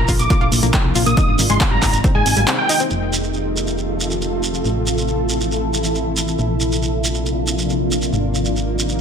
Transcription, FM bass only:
0.08 A#1
0.19 A#1
0.41 A#1
0.52 A#1
0.63 A#1
0.85 C2
0.95 A#1
1.06 A#1
1.28 G#1
1.39 G#1
1.50 G#1
1.71 G#1
1.82 G#1
1.93 G#1
2.15 G#1
2.26 G#1
2.37 G#1
2.91 F1
4.65 A1
6.39 A#1
8.13 G#1

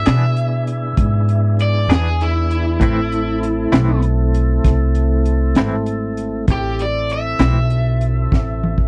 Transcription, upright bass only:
0.07 B2
0.97 G#2
1.88 E2
2.81 A1
3.72 B1
4.65 C2
5.56 G#1
6.47 A1
7.39 B1
8.32 A1

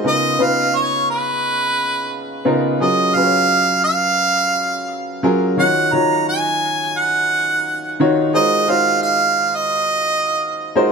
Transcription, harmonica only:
0.08 D#5
0.43 F5
0.76 C#5
1.11 B4
2.82 D#5
3.15 F5
3.84 F5
5.59 F#5
5.93 A#5
6.29 G#5
6.98 F#5
8.35 D#5
8.70 F5
9.03 F5
9.56 D#5

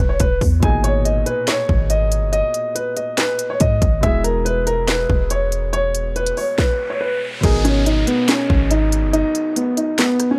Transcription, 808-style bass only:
0.00 E1
0.20 E1
0.41 E2
0.63 G#1
1.69 G#1
2.22 G1
3.61 G#2
3.82 G#1
4.03 E1
5.09 E1
7.44 G#1
8.50 G#1
9.03 G1

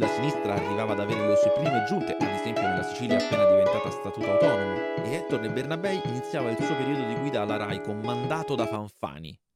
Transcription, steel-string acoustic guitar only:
0.00 E3 D4 E4 G#4
0.34 E4
0.56 E3
0.89 D4
1.09 E3
1.43 G#4
1.65 E3
2.01 E4
2.20 E3 D4 E4 G#4
2.57 E4
2.77 E3
3.09 B3
3.20 D4
3.31 E3
3.66 G#4
3.87 E3
4.21 E4
4.41 E3 D4 E4 G#4
4.76 E4
4.97 E3
5.29 D4
5.49 E3
5.85 G#4
6.05 E3
6.40 E4
6.59 E3 D4 E4 G#4
6.95 E4
7.16 E3
7.49 D4
7.70 E3
8.04 G#4
8.24 E3
8.58 E4

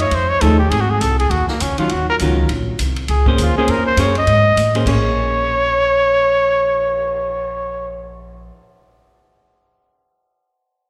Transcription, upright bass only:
Already playing: F#2
0.11 F2
0.41 D#2
0.70 G#1
1.01 C2
1.30 D#2
1.48 muted upright bass stroke
1.61 C#2
1.79 muted upright bass stroke
1.92 D#2
2.20 C#2
2.49 A#1
2.79 C2
3.09 C#2
3.38 D#2
3.55 muted upright bass stroke
3.67 F2
3.97 F#2
4.27 G#2
4.56 A2
4.86 A#1

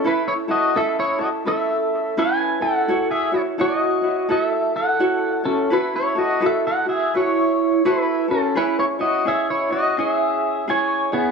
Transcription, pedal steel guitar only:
0.07 E4 B4
0.28 E4 C#5
0.51 F#4 D#5
0.76 A4 E5
0.99 E4 C#5
1.21 F#4 D#5
1.47 A4 E5
2.19 B4 G#5
2.62 A4 F#5
3.11 G#4 E5
3.34 E4 C#5
3.61 F#4 D#5
4.31 A4 D#5
4.43 E5
4.76 A4 F#5
5.45 C#4 A4
5.73 E4 B4
5.96 E4 C#5
6.19 F#4 D#5
6.46 A4 E5
6.67 A4 F#5
6.89 G#4 E5
7.16 E4 C#5
7.86 E4 B4
8.31 C#4 A4
8.57 E4 B4
8.79 E4 C#5
9.01 F#4 D#5
9.28 G#4 E5
9.50 E4 C#5
9.72 F#4 D#5
9.99 G#4 D#5
10.10 E5
10.70 C#5 G#5
11.13 B3 G#4

